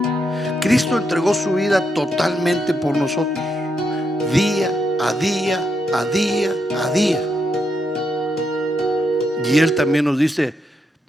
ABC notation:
X:1
M:4/4
L:1/8
Q:1/4=72
K:Ebm
V:1 name="Twelve-string acoustic guitar"
E, E G E G E G E | E, G B G B G B G | E, G B G B G B G |]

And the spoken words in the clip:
Cristo entregó su vida totalmente por nosotros. Día a día, a día, a día. Y Él también nos dice,